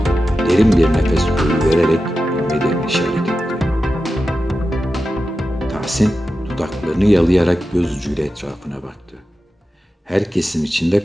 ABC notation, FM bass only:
X:1
M:4/4
L:1/16
Q:1/4=135
K:Cmix
V:1 name="FM bass" clef=bass
F,,, z F,,, z2 F,,, F,,, z F,,, z F,,, F,,, F,,, z G,,, z | z16 | C,, z C,, z2 C,, C,, z C,, z C,, C,, C,, z B,,, z | C,, z C,, z2 C,, C,, z C,, z C, z C,, z A,,, z |
B,,, z B,,, z2 B,,, B,,, z B,,, z B,,, B,,, B,,, z A,,, z | B,,, z B,,, z2 B,,, B,,, z B,,, z B,, z B,,, z A,,, z |]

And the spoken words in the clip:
Derin bir nefes koyu vererek bilmelerini işaret etti. Tahsin dudaklarını yalayarak göz ucuyla etrafına baktı. Herkesin içinde